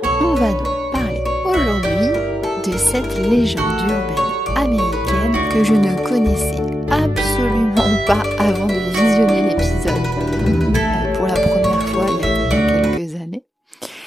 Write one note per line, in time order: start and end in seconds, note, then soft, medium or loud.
0.02 0.63 B1 medium
0.02 0.33 B3 medium
0.02 0.34 A4 medium
0.02 1.59 C#5 medium
0.34 0.62 D4 soft
0.34 0.61 B4 medium
0.34 0.65 B4 medium
0.34 0.61 C#5 soft
0.62 1.12 D4 soft
0.62 1.12 B4 soft
0.62 1.12 C#5 soft
0.62 0.92 C#5 medium
0.92 1.34 B1 medium
0.92 1.52 F#3 soft
0.92 1.24 D5 medium
1.25 1.53 B4 soft
1.25 1.52 C#5 medium
1.25 1.53 C#5 soft
1.25 1.54 D5 medium
1.54 1.74 B1 medium
1.54 1.62 F#4 medium
1.54 1.77 B4 soft
1.54 1.77 C#5 soft
1.54 1.78 D5 medium
1.54 1.80 E5 medium
1.83 2.41 G1 medium
1.83 2.14 G3 medium
1.83 3.65 G4 loud
1.83 2.12 D5 medium
2.14 2.41 E4 medium
2.14 2.41 G4 soft
2.14 2.41 A#4 medium
2.14 2.42 A#4 medium
2.42 2.90 E4 soft
2.42 2.91 G4 soft
2.42 2.69 A4 medium
2.42 2.91 A#4 soft
2.70 3.32 G1 medium
2.70 3.29 D3 soft
2.70 2.77 A#4 medium
2.79 2.85 A#4 medium
2.86 2.94 A#4 medium
2.95 3.02 A#4 medium
3.01 3.29 E4 soft
3.01 3.29 G4 soft
3.01 3.30 A#4 medium
3.01 3.08 A#4 medium
3.10 3.15 A#4 medium
3.16 3.22 A#4 medium
3.23 3.30 A#4 medium
3.30 3.49 E2 medium
3.30 3.53 E4 soft
3.30 3.53 G4 soft
3.30 3.53 A#4 medium
3.57 4.16 A1 medium
3.57 4.16 A3 medium
3.57 5.11 F#4 loud
3.57 3.87 A4 medium
3.89 4.16 G3 medium
3.89 4.17 A4 medium
3.89 4.16 B4 medium
3.89 4.18 C#5 medium
4.17 4.66 G3 soft
4.17 4.67 A4 soft
4.17 4.44 C#5 medium
4.17 4.67 C#5 soft
4.46 5.07 A1 medium
4.46 5.05 E3 medium
4.46 4.78 D5 medium
4.77 5.05 G4 soft
4.77 5.05 A4 soft
4.77 5.05 C#5 medium
4.77 4.92 C#5 medium
4.92 5.06 B4 medium
5.06 5.26 C#2 medium
5.06 5.33 E4 medium
5.06 5.29 G4 soft
5.06 5.30 A4 soft
5.06 5.34 C#5 medium
5.06 5.30 C#5 soft
5.34 5.94 D2 medium
5.34 5.95 D3 medium
5.34 6.87 F#4 medium
5.34 5.43 D5 medium
5.45 5.50 D5 medium
5.51 5.59 D5 medium
5.60 5.67 D5 soft
5.67 5.95 D4 medium
5.67 5.95 F#4 soft
5.67 5.95 A4 medium
5.67 5.74 D5 medium
5.75 5.82 D5 medium
5.83 5.88 D5 medium
5.90 5.96 D5 soft
5.96 6.46 D4 soft
5.96 6.46 F#4 soft
5.96 6.46 A4 medium
5.96 6.02 D5 medium
6.03 6.10 D5 soft
6.12 6.16 D5 soft
6.17 6.25 D5 soft
6.25 6.90 D2 medium
6.25 6.85 A3 medium
6.25 6.33 D5 soft
6.34 6.40 D5 soft
6.41 6.49 D5 medium
6.57 6.86 D4 soft
6.57 6.86 F#4 soft
6.57 6.87 A4 soft
6.87 7.07 G#1 medium
6.87 7.10 D4 soft
6.87 7.15 D4 soft
6.87 7.11 F#4 soft
6.87 7.11 A4 soft
7.16 7.56 G1 medium
7.16 7.76 G3 medium
7.16 8.94 G4 loud
7.16 7.74 B4 medium
7.50 7.78 G4 soft
7.50 7.79 B4 medium
7.50 7.78 F#5 soft
7.77 7.97 G1 medium
7.77 8.28 G4 soft
7.77 8.28 B4 soft
7.77 8.07 E5 loud
7.77 8.27 F#5 soft
8.07 8.68 G1 medium
8.07 8.66 D3 soft
8.07 8.13 D5 medium
8.14 8.22 D5 medium
8.24 8.30 D5 medium
8.31 8.38 D5 medium
8.40 8.67 G4 soft
8.40 8.68 B4 soft
8.40 8.46 D5 medium
8.40 8.85 F#5 medium
8.48 8.54 D5 medium
8.55 8.61 D5 medium
8.68 8.97 F1 medium
8.68 8.91 F#4 soft
8.68 8.91 G4 soft
8.68 8.91 B4 soft
8.68 8.97 E5 medium
8.94 9.36 E1 medium
8.94 9.55 E3 medium
8.94 10.69 F#4 loud
8.94 9.27 D5 medium
9.27 9.55 G3 medium
9.27 9.55 D4 medium
9.27 9.55 E4 soft
9.27 9.55 D5 medium
9.56 9.75 E1 medium
9.56 10.05 G3 soft
9.56 10.04 D4 soft
9.56 10.05 E4 soft
9.56 9.86 B4 medium
9.85 10.47 E1 loud
9.85 10.44 B2 medium
9.85 9.94 B4 medium
9.96 10.02 B4 medium
10.04 10.10 B4 medium
10.12 10.18 B4 medium
10.16 10.63 G3 medium
10.16 10.42 D4 soft
10.16 10.43 E4 medium
10.21 10.25 B4 medium
10.27 10.31 B4 medium
10.33 10.38 B4 medium
10.39 10.45 B4 soft
10.43 10.75 E2 medium
10.43 10.67 D4 soft
10.43 10.67 E4 soft
10.43 10.67 G4 medium
10.43 10.52 B4 medium
10.53 10.60 B4 medium
10.61 10.67 B4 medium
10.73 11.13 A1 loud
10.73 11.31 A3 medium
10.73 12.47 E4 medium
10.73 11.36 A4 medium
11.04 11.30 G4 medium
11.04 11.31 A4 medium
11.04 11.31 C#5 medium
11.32 11.53 A1 medium
11.32 11.80 G4 soft
11.32 11.81 A4 soft
11.32 11.81 C#5 soft
11.36 11.61 D5 loud
11.61 12.02 A1 loud
11.61 12.20 E3 medium
11.61 11.70 C#5 medium
11.73 11.79 C#5 medium
11.80 11.86 C#5 medium
11.87 11.92 C#5 medium
11.93 12.22 G4 medium
11.93 12.21 A4 soft
11.93 12.00 C#5 medium
11.93 12.22 C#5 medium
12.02 12.06 C#5 medium
12.07 12.14 C#5 medium
12.23 12.51 A1 medium
12.23 12.45 G4 soft
12.23 12.45 A4 soft
12.23 12.46 C#5 soft
12.23 12.52 E5 medium
12.51 12.90 D2 loud
12.51 12.98 D3 medium
12.51 12.98 F#4 medium
12.51 12.80 D5 loud
12.81 12.98 C4 medium
12.81 12.98 D4 medium
12.81 12.98 F#4 medium
12.81 12.98 B4 medium